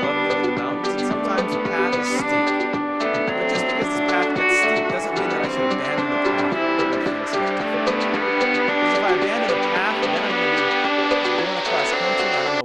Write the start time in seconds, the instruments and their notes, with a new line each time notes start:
Already playing: analog synth bass G1, upright piano G3 B3 D4 G4, ambient pad B3 D4 G4 D5, riser
0.03 upright piano G3, cello D4, synth arpeggio sound G5, kick, shaker
0.16 synth arpeggio sound G4
0.30 upright piano B3, synth arpeggio sound D5, mid tom, shaker
0.43 synth arpeggio sound F#4, shaker
0.56 upright piano D4, synth arpeggio sound G4, kick, shaker
0.71 mid tom
0.84 cello G3, upright piano G4, shaker
0.98 shaker
1.10 cello A3, upright piano D4, synth arpeggio sound G5, kick, mid tom, shaker
1.25 synth arpeggio sound B4
1.38 synth arpeggio sound G3, upright piano B3, shaker
1.52 mid tom, shaker
1.65 upright piano G3, cello B3, kick, shaker
1.78 synth arpeggio sound G4
1.92 upright piano B3, mid tom, shaker
2.06 shaker
2.19 upright piano D4, cello D4, synth arpeggio sound G5, kick, shaker
2.32 synth arpeggio sound G4, mid tom
2.46 upright piano G4, synth arpeggio sound D5, shaker
2.60 synth arpeggio sound F#4, shaker
2.73 analog synth bass D2, upright piano D4, ambient pad F#4 A4 F#5, synth arpeggio sound F#4, kick, mid tom, shaker
3.00 upright piano A3, cello B3, shaker
3.14 mid tom, shaker
3.27 upright piano F#3, cello C4, synth arpeggio sound F#5, kick, shaker
3.41 synth arpeggio sound C5
3.54 synth arpeggio sound F#3, upright piano A3, mid tom, shaker
3.69 shaker
3.82 upright piano D4, cello D4, kick, shaker
3.95 synth arpeggio sound F#4, mid tom
4.08 upright piano F#4, shaker
4.22 shaker
4.35 upright piano D4, cello F#4, synth arpeggio sound F#5, kick, mid tom, shaker
4.50 synth arpeggio sound F#4
4.62 upright piano A3, synth arpeggio sound D5, shaker
4.76 synth arpeggio sound F#4, mid tom, shaker
4.89 analog synth bass C2, upright piano E3, ambient pad G4 C5 E5, synth arpeggio sound G4, kick, shaker
5.16 upright piano G3, cello B3, mid tom, shaker
5.30 shaker
5.43 upright piano C4, cello C4, synth arpeggio sound G5, kick, shaker
5.57 synth arpeggio sound C5, mid tom
5.70 synth arpeggio sound G3, upright piano D4, shaker
5.84 shaker
5.98 upright piano C4, cello D4, kick, mid tom, shaker
6.11 synth arpeggio sound G4
6.25 upright piano G3, synth arpeggio sound F#4, shaker
6.38 synth arpeggio sound G5, mid tom, shaker
6.52 upright piano E3, cello E4, synth arpeggio sound F#4, kick, shaker
6.78 upright piano G3, synth arpeggio sound B4, mid tom, shaker
6.92 synth arpeggio sound D5, shaker
7.05 analog synth bass G1, upright piano D4, synth arpeggio sound G4, ambient pad B4 G5, kick, shaker
7.33 cello G3, upright piano G4, mid tom, shaker
7.47 shaker
7.60 cello A3, upright piano D4, synth arpeggio sound G5, kick, shaker
7.74 synth arpeggio sound B4, mid tom
7.87 synth arpeggio sound G3, upright piano B3, shaker
8.01 shaker
8.14 upright piano G3, cello B3, kick, mid tom, shaker
8.27 synth arpeggio sound G4
8.41 upright piano B3, shaker
8.54 mid tom, shaker
8.68 upright piano D4, cello D4, synth arpeggio sound G5, kick, shaker
8.81 synth arpeggio sound G4
8.95 upright piano G4, synth arpeggio sound D5, mid tom, shaker
9.08 synth arpeggio sound F#4, shaker
9.21 upright piano D4, synth arpeggio sound G4, kick, shaker
9.35 mid tom
9.48 cello G3, upright piano B3, shaker
9.62 shaker
9.75 upright piano G3, cello A3, synth arpeggio sound G5, kick, mid tom, shaker
9.89 synth arpeggio sound B4
10.02 synth arpeggio sound G3, upright piano B3, shaker
10.16 mid tom, shaker
10.30 cello B3, upright piano D4, kick, shaker
10.43 synth arpeggio sound G4
10.57 upright piano G4, mid tom, shaker
10.71 shaker
10.84 upright piano D4, cello D4, synth arpeggio sound G5, kick, shaker
10.97 synth arpeggio sound G4, mid tom
11.11 upright piano B3, synth arpeggio sound D5, shaker
11.24 synth arpeggio sound F#4, shaker
11.38 upright piano F#3, ambient pad D4 F#4 A4 F#5, synth arpeggio sound F#4, kick, mid tom, shaker
11.65 upright piano A3, cello B3, shaker
11.79 mid tom, shaker
11.92 cello C4, upright piano D4, synth arpeggio sound F#5, kick, shaker
12.06 synth arpeggio sound C5
12.19 synth arpeggio sound F#3, upright piano F#4, mid tom, shaker
12.33 shaker
12.46 upright piano D4, cello D4, kick, shaker